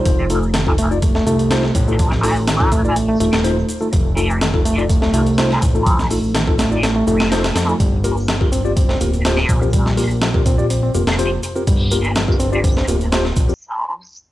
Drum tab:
HH |x-x-x-x-x-xxx-x-|x-o-x-x-x-x-x-x-|x-x-x-x-x-xxx-x-|x-o-x-x-x-x-xxx-|
SH |x-xxx-xxx-xxx-xx|x-xxx-xxx-xxx-xx|x-xxx-xxx-xxx-xx|xxxxx-xxx-xxxxxx|
SD |----o----o--oo--|-o--o------o----|----o----o--oo--|-o--o-o-o--oooo-|
BD |o----o--o-----o-|o----oo---------|o----o--o-----o-|o----o----------|

HH |x-x-x-x-x-xxx-x-|x-o-x-x-x-x-x-x-|x-x-x-x-x-xxx-x-|
SH |x-xxx-xxx-xxx-xx|x-xxx-xxx-xxx-xx|x-xxx-xxx-xxx-xx|
SD |----o----o--oo--|-o--o------o----|----o----o--oo--|
BD |o----o--o-----o-|o----oo---------|o----o--o-----o-|